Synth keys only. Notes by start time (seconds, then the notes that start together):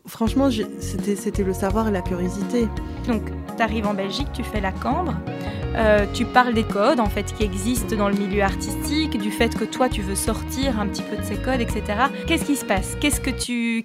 0.26 F#3 C#4 F4 A#4
2.05 F#3 C#4 F4 A#4
2.41 F#3 C#4 F4 A#4
2.76 F#3 C#4 D#4 A#4
4.91 F#3 C#4 D#4 A#4 A#5
5.26 F#3 C#4 D#4 A#4 F#5
5.98 F#3 C#4 A#4 F5
7.76 F#3 C#4 F4 A#4
8.48 F#3 C#4 D#4 A#4
10.62 F#3 C#4 D#4 A#4
11.33 F#3 C#4 D#4 A#4
11.69 F#3 B3 D#4 A#5